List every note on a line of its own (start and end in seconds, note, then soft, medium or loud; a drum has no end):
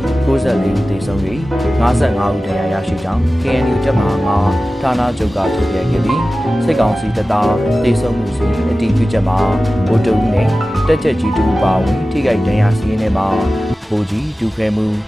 0.03 0.24 C#2 medium
0.03 0.48 D#4 medium
0.03 0.48 E4 medium
0.03 0.48 F#4 medium
0.03 0.48 B4 medium
0.28 0.52 D#5 medium
0.41 0.67 F#2 medium
0.52 1.42 C#4 medium
0.52 1.42 E4 medium
0.52 1.42 F#4 medium
0.52 1.42 G#4 medium
0.52 0.99 E5 medium
0.65 0.87 G#1 medium
1.01 1.13 C#2 medium
1.26 1.59 C#2 medium
1.51 1.63 D#4 medium
1.51 1.63 E4 medium
1.51 1.63 F#4 medium
1.51 1.63 B4 medium
1.64 1.86 C#2 medium
1.64 1.96 D#4 medium
1.64 1.96 E4 medium
1.64 1.97 F#4 medium
1.64 1.97 G#4 medium
1.89 1.99 A#2 medium
2.00 2.12 E2 medium
2.00 2.45 D4 medium
2.00 2.45 F#4 medium
2.00 2.45 G4 medium
2.00 2.45 B4 medium
2.14 muted upright bass stroke soft
2.24 2.36 D2 medium
2.24 2.49 E5 medium
2.38 muted upright bass stroke soft
2.49 2.70 E3 medium
2.49 2.98 D4 medium
2.49 2.98 F#4 medium
2.49 2.98 G4 medium
2.49 2.98 C#5 medium
2.49 2.96 F#5 medium
2.74 muted upright bass stroke soft
2.87 2.97 E2 medium
2.98 muted upright bass stroke soft
3.12 3.43 E2 medium
3.47 3.59 C#2 medium
3.47 3.60 C#4 medium
3.47 3.60 F#4 medium
3.47 3.60 G4 medium
3.47 3.60 B4 medium
3.61 3.93 C#4 medium
3.61 3.94 F#4 medium
3.61 3.94 G4 medium
3.61 3.93 A4 medium
3.72 3.97 G1 medium
3.97 4.18 D2 medium
3.97 4.41 C#4 medium
3.97 4.41 E4 medium
3.97 4.41 F#4 medium
3.97 4.41 A4 medium
4.22 4.46 G#5 medium
4.36 4.60 F#2 medium
4.46 5.35 C#4 medium
4.46 5.35 E4 medium
4.46 5.35 F#4 medium
4.46 5.35 B4 medium
4.46 4.92 A5 medium
4.60 4.81 A1 medium
4.95 5.07 D2 loud
5.19 5.52 D2 medium
5.44 5.56 C#4 medium
5.44 5.56 E4 medium
5.44 5.56 F#4 medium
5.44 5.56 A4 loud
5.58 5.79 D2 medium
5.58 5.90 C#4 medium
5.58 5.90 E4 medium
5.58 5.90 F#4 medium
5.58 5.90 G#4 loud
5.83 5.92 B2 medium
5.93 6.05 A#1 loud
5.93 6.38 C4 medium
5.93 6.38 C#4 medium
5.93 6.38 F4 medium
5.93 6.38 G#4 medium
6.08 6.19 C6 loud
6.08 muted upright bass stroke soft
6.18 6.29 G#1 medium
6.18 6.32 A#5 medium
6.32 6.43 G#5 medium
6.32 muted upright bass stroke soft
6.43 6.64 A#2 medium
6.43 6.92 C4 medium
6.43 6.92 C#4 medium
6.43 6.92 F4 medium
6.43 6.92 G4 medium
6.43 6.58 G5 medium
6.59 6.69 A#4 medium
6.67 6.81 C#5 medium
6.67 muted upright bass stroke soft
6.81 6.90 A#1 medium
6.81 6.91 F5 medium
6.92 7.27 G5 loud
6.92 muted upright bass stroke soft
7.05 7.15 A#1 medium
7.17 7.39 D#2 medium
7.31 7.41 D#5 medium
7.41 7.64 C#2 medium
7.41 7.53 A#3 medium
7.41 7.54 C#4 medium
7.41 7.54 E4 medium
7.41 7.54 G4 medium
7.41 7.49 C#5 medium
7.49 7.57 B4 medium
7.56 7.87 A#3 medium
7.56 7.87 C#4 medium
7.56 7.87 E4 medium
7.56 7.87 G4 medium
7.56 7.65 C#5 medium
7.66 7.90 A#1 medium
7.66 7.79 D#5 loud
7.80 8.25 B4 medium
7.90 8.12 G#1 medium
7.90 8.35 G#3 medium
7.90 8.35 B3 medium
7.90 8.35 D#4 medium
7.90 8.35 F#4 medium
8.29 8.54 C#2 medium
8.40 9.29 A#3 medium
8.40 9.29 B3 medium
8.40 9.29 D#4 medium
8.40 9.29 G#4 medium
8.54 8.75 D#2 medium
8.89 9.01 G#1 loud
9.14 9.47 G#1 medium
9.38 9.50 A#3 medium
9.38 9.50 B3 medium
9.38 9.50 D#4 medium
9.38 9.50 G#4 loud
9.52 9.73 G#1 medium
9.52 9.84 A#3 medium
9.52 9.84 B3 medium
9.52 9.84 D#4 medium
9.52 9.84 F#4 medium
9.76 9.85 F#2 medium
9.86 9.98 A1 loud
9.86 10.31 G3 medium
9.86 10.31 B3 medium
9.86 10.31 C#4 medium
9.86 10.31 F#4 medium
10.01 muted upright bass stroke soft
10.11 10.23 G1 medium
10.11 10.25 F#5 medium
10.25 10.36 D#5 medium
10.25 muted upright bass stroke soft
10.36 10.57 A2 medium
10.36 11.25 G3 medium
10.36 11.25 B3 medium
10.36 11.25 C#4 medium
10.36 11.26 A4 medium
10.36 10.45 E5 medium
10.45 10.52 G5 medium
10.53 10.60 B5 medium
10.61 10.74 E6 loud
10.61 muted upright bass stroke soft
10.74 10.84 G1 medium
10.74 10.85 D#6 medium
10.85 11.21 C#6 medium
10.85 muted upright bass stroke soft
10.99 11.30 E2 medium
11.24 11.34 B5 medium
11.33 11.46 C#2 medium
11.33 11.47 G3 medium
11.33 11.47 B3 medium
11.33 11.47 C#4 medium
11.33 11.47 E4 medium
11.33 11.47 A5 medium
11.47 11.81 G3 medium
11.47 11.81 B3 medium
11.47 11.81 C#4 medium
11.47 11.81 E4 medium
11.47 11.58 F#5 medium
11.56 11.84 B1 medium
11.56 11.71 G5 loud
11.71 11.83 E5 medium
11.82 12.05 D2 loud
11.82 12.28 A3 medium
11.82 12.28 B3 medium
11.82 12.28 E4 medium
11.82 12.28 F#4 medium
11.82 13.26 F#5 medium
12.22 12.48 F#2 medium
12.32 13.21 A3 medium
12.32 13.22 B3 medium
12.32 13.21 E4 medium
12.32 13.21 F#4 medium
12.46 12.67 A1 medium
12.82 12.93 D2 loud
13.07 13.39 D2 medium
13.31 13.43 A3 loud
13.31 13.43 B3 medium
13.31 13.43 E4 medium
13.31 13.43 F#4 loud
13.44 13.65 D2 medium
13.44 13.74 A3 medium
13.44 13.74 B3 medium
13.44 13.74 E4 medium
13.44 13.74 F#4 loud
13.69 13.74 B2 medium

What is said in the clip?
94ဦးသေဆုံး၍ 55ဦးဒဏ်ရာရရှိကြောင်း KNU တပ်မဟာ9ဌာနချုပ်ကထုတ်ပြန်ခဲ့ပြီး စစ်ကောင်စီတပ်သားတေဆုံးမှုစီအတီးပြုချက်မှာ ဗိုလ်တအူးနဲ့တက်ချက်ကြီးတူပါဝင် ထိခိုက်ဒဏ်ရာစီးရင်ထဲမှာဗိုလ်ကြီးဒူခဲမှု